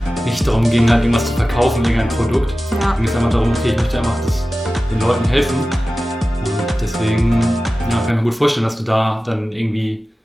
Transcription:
Already playing: G4 F5 D#6 A6
0.05 F2 F3 C4 F4 A4 G5, closed hi-hat, shaker
0.16 F2 D3 C4 F4 A4 D#5, open hi-hat, shaker
0.30 closed hi-hat, shaker
0.40 D2 D3 C4 F4 A4 D5 C6 F6, kick, closed hi-hat, shaker
0.54 closed hi-hat, shaker
0.65 D5 F5, open hi-hat, shaker
0.78 D2 D3 C4 F4 A4 F5, cross-stick, snare, closed hi-hat, shaker
0.89 kick, snare, clap, closed hi-hat, shaker
1.03 C5, closed hi-hat, shaker
1.13 D2 D3 C4 F4 G4 A4 D5, open hi-hat, shaker
1.17 A5
1.26 cross-stick, snare, closed hi-hat, shaker
1.38 kick, closed hi-hat, shaker
1.51 D2 D3 C4 F4 A4 D5, closed hi-hat, shaker
1.61 D2 D3 C4 F4 A4 D5, open hi-hat, shaker
1.75 G4, closed hi-hat, shaker
1.85 kick, snare, clap, closed hi-hat, shaker
1.99 D2 D#3 C4 F4 A4 G5, closed hi-hat, shaker
2.10 D#2 D#3 C4 G4 A#4 D#5 G6, open hi-hat, shaker
2.23 closed hi-hat, shaker
2.34 D#2 D#3 C4 G4 A#4 D#5, kick, closed hi-hat, shaker
2.48 closed hi-hat, shaker
2.58 open hi-hat, shaker
2.71 D#2 D#3 C4 G4 A#4 F5, cross-stick, snare, closed hi-hat, shaker
2.82 kick, snare, clap, closed hi-hat, shaker
2.96 closed hi-hat, shaker
3.07 D#2 D#3 C4 G4 A4 A#4 D#5, open hi-hat, shaker
3.20 A4, cross-stick, closed hi-hat, shaker
3.31 kick, closed hi-hat, shaker
3.44 D#2 D#3 C4 G4 A#4 D#5, closed hi-hat, shaker
3.55 D#2 D#3 C4 G4 A#4 D#5, clap, open hi-hat, shaker
3.69 C5, closed hi-hat, shaker
3.79 kick, snare, clap, closed hi-hat, shaker
3.93 D#2 D#3 C4 G4 A#4 G5, closed hi-hat, shaker
4.04 D#2 F3 C4 G4 A#4 D#5, open hi-hat, shaker
4.17 closed hi-hat, shaker
4.28 F2 F3 C4 F4 A4 D#5 F5 D#6 A6, kick, closed hi-hat, ride, shaker
4.41 closed hi-hat, shaker
4.52 D5, open hi-hat, shaker
4.65 F2 F3 C4 F4 A4 F5, cross-stick, snare, closed hi-hat, shaker
4.76 kick, snare, clap, closed hi-hat, ride, shaker
4.90 closed hi-hat, shaker
5.00 F2 F3 C4 F4 A4 D#5, open hi-hat, shaker
5.14 cross-stick, snare, closed hi-hat, shaker
5.24 kick, closed hi-hat, ride, shaker
5.38 F2 F3 C4 F4 G4 A4 D#5, closed hi-hat, shaker
5.49 F2 F3 C4 F4 A4 D#5, open hi-hat, shaker
5.62 closed hi-hat, shaker
5.72 kick, snare, clap, closed hi-hat, ride, shaker
5.86 F2 F3 C4 F4 A4 G5, closed hi-hat, shaker
5.97 F2 F3 C4 F4 A4 D#5, open hi-hat, shaker
6.11 closed hi-hat, shaker
6.21 F2 F3 C4 F4 A4 D#5, kick, closed hi-hat, ride, shaker
6.35 closed hi-hat, shaker
6.45 G4, open hi-hat, shaker
6.59 F2 F3 C4 F4 A4 C5 F5, cross-stick, snare, closed hi-hat, shaker
6.69 kick, snare, clap, closed hi-hat, ride, shaker
6.83 closed hi-hat, shaker
6.94 F2 F3 C4 F4 A4 D#5, open hi-hat, shaker
7.07 cross-stick, closed hi-hat, shaker
7.18 kick, closed hi-hat, ride, shaker
7.32 F2 F3 C4 F4 A4 D#5, closed hi-hat, shaker
7.42 F2 F3 C4 F4 A4 D#5, clap, open hi-hat, shaker
7.56 closed hi-hat, shaker
7.66 kick, snare, clap, closed hi-hat, ride, shaker
7.80 F2 F3 C4 F4 A4 G5, closed hi-hat, shaker
7.91 F2 D3 C4 F4 A4 D#5, open hi-hat, shaker
8.04 closed hi-hat, shaker

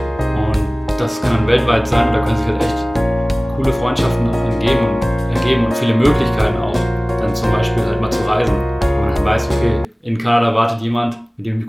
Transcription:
Already playing: C#2 F4 G#4 A#4 C5 C#5 D#5
0.19 C2 C3 D#4 G#4 C5 D#5, closed hi-hat
0.54 kick, closed hi-hat
0.88 D#4 G#4 C5 D#5, kick, closed hi-hat
1.23 C2 D#4 G#4 C5 D#5, snare, closed hi-hat
1.58 D#4 G#4 C5 D#5, closed hi-hat
1.92 C2 D#4 G#4 C5 F5, kick, closed hi-hat
2.26 D#4 G#4 C5 F5, closed hi-hat
2.60 D#4 G#4 C5 F5, snare, closed hi-hat
2.95 A#1 A#2 C#4 F4 A#4 C#5, kick, closed hi-hat
3.30 kick, closed hi-hat
3.64 C#4 F4 A#4 C#5, kick, closed hi-hat
3.99 A#1 C#4 F4 A#4 D#5, snare, closed hi-hat
4.33 C#4 F4 A#4 D#5, closed hi-hat
4.50 snare
4.66 C#4 F4 A#4 C#5, kick, closed hi-hat
5.02 A#1 C#4 F4 A#4 C5, kick, closed hi-hat
5.18 closed hi-hat
5.35 C#4 F4 A#4 C5, snare, closed hi-hat
5.70 C#4 F4 A#4 D#5, closed hi-hat
6.05 A#1 A#2 F4 F#4 A#4 C#5, kick, closed hi-hat
6.39 F4 F#4 A#4 C#5, kick, closed hi-hat
6.74 A#1 F4 F#4 A#4 C5, snare, closed hi-hat
7.09 F4 F#4 A#4 C#5, closed hi-hat
7.27 snare
7.43 A#1 F4 F#4 A#4 C5, kick, closed hi-hat
7.78 F4 F#4 A#4 C#5, closed hi-hat
8.12 F4 F#4 A#4 C5, snare, closed hi-hat
8.47 C2 F4 F#4 A#4 D#5, kick, closed hi-hat
8.81 C#2 C#3 F4 G#4 A#4 C#5, kick, closed hi-hat
9.15 F4 G#4 A#4 D#5, kick, closed hi-hat
9.50 C#2 F4 G#4 A#4 C#5, snare, closed hi-hat

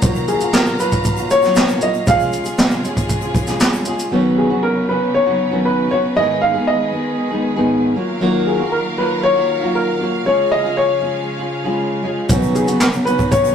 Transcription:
Already playing: A#2 D#3 F#3 F5 A#5
0.02 D#3 F#3 A#3 F4 F#4, kick, shaker
0.15 shaker
0.28 G#4, shaker
0.40 A#3 F4 F#4, shaker
0.53 A#4, snare, shaker
0.66 shaker
0.78 F#3 F4 F#4 B4, shaker
0.91 kick, shaker
1.04 kick, shaker
1.17 A#3 F4 F#4, shaker
1.30 C#5, shaker
1.42 D#3 F#3 A#3 F4 F#4, snare, shaker
1.55 snare, shaker
1.68 shaker
1.80 F#3 A#3 F4 F#4 D#5, shaker
1.94 shaker
2.06 C#3 F3 G#3 C#4 F4 G#4 F5, kick, shaker
2.20 shaker
2.32 shaker
2.44 C#4 F4 G#4, shaker
2.58 snare, shaker
2.70 shaker
2.83 G#3 C#4 F4 G#4, shaker
2.97 kick, shaker
3.09 kick, shaker
3.21 F4 G#4, shaker
3.25 C#4
3.35 kick, shaker
3.47 C#3 G#3 C#4 F4 G#4, snare, shaker
3.60 snare, shaker
3.73 shaker
3.85 G#3 C#4 F4 G#4, shaker
3.99 shaker
4.11 B2 C#3 D#3 F#3 B3 C#4 D#4 F#4 B4
4.38 G#4
4.50 F#3 B3 C#4 F#4
4.63 A#4
4.88 F#3 B3 C#4 F#4 B4
5.14 C#5
5.26 F#3 B3 C#4 F#4
5.51 B2 D#3 F#3 B3 C#4 F#4
5.65 B4
5.90 F#3 B3 C#4 F#4 C#5
6.15 G#2 D#3 G#3 B3 D#4 G#4 D#5
6.41 F5
6.54 G#3 B3 D#4 G#4
6.67 D#5
6.92 G#3 B3 D#4 G#4
7.30 G#3 B3 D#4 G#4
7.56 G#2 D#3 G#3 B3 D#4 G#4
7.94 D#3 F#3 A#3 F4 F#4 A#4 F5
8.20 D#3 F#3 A#3 F4 F#4
8.47 G#4
8.58 A#3 F4 F#4
8.72 A#4
8.96 F#3 A#3 F4 F#4 B4
9.23 C#5
9.35 A#3 F4 F#4
9.61 D#3 F#3 A#3 F4 F#4
9.75 A#4
9.98 F#3 A#3 F4 F#4
10.24 C#3 F3 G#3 C#4 F4 G#4 C#5
10.52 D#5
10.63 C#4 F4 G#4
10.77 C#5
11.01 G#3 C#4 F4 G#4
11.39 C#4 F4 G#4
11.64 C#3 G#3 C#4 F4 G#4
12.03 G#3 C#4 F4 G#4
12.29 B2 D#3 F#3 B3 C#4 D#4 F#4 B4, kick, shaker
12.42 shaker
12.55 G#4, shaker
12.67 F#3 B3 C#4 F#4, shaker
12.80 A#4, snare, shaker
12.93 shaker
13.05 F#3 B3 C#4 F#4 B4, shaker
13.19 kick, shaker
13.31 C#5, kick, shaker
13.43 F#3 B3 C#4 F#4, shaker

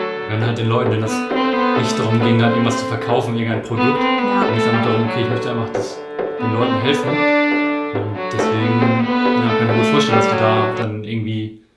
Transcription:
Already playing: D3 F#3
0.01 A4
0.19 frame drum
0.42 frame drum
0.86 frame drum
1.06 B3 B4
1.29 C5, frame drum
1.34 C4 B4
1.42 C5
1.53 B3, frame drum
1.74 A4, frame drum
1.78 A3
2.09 A3 A4
2.19 B3 B4, frame drum
2.42 C4 C5
2.65 frame drum
2.70 C5
3.09 D3, frame drum
3.54 frame drum
3.76 B3 B4
3.98 C4
4.18 B3 B4, frame drum
4.41 A3 A4, frame drum
4.49 B4
4.54 A4
4.73 G3 G4
4.84 A3 A4, frame drum
5.05 F#3 F#4
5.30 frame drum
5.52 frame drum
5.75 frame drum
6.19 frame drum
6.38 B3 B4
6.60 C4 C5, frame drum
6.83 B3 B4, frame drum
7.05 D4 D5, frame drum
7.29 frame drum
7.51 frame drum
7.95 frame drum
8.15 F#3 F#4, frame drum
8.36 D3 A3 A4, frame drum
8.61 B3 B4
8.80 C4 C5, frame drum
9.03 B3 B4
9.25 frame drum
9.46 A3 A4, frame drum
9.67 A3 A4, frame drum
10.10 G3 G4, frame drum
10.28 F#3 G4
10.35 F#4
10.57 frame drum
10.74 F#3 F#4
10.78 frame drum

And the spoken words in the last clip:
wenn halt den Leuten, denn das nicht darum ging, halt irgendwas zu verkaufen, irgendein Produkt, ja. ging es einfach darum, okay, ich möchte einfach das, den Leuten helfen. Und deswegen ja, kann ich mir gut vorstellen, dass du da dann irgendwie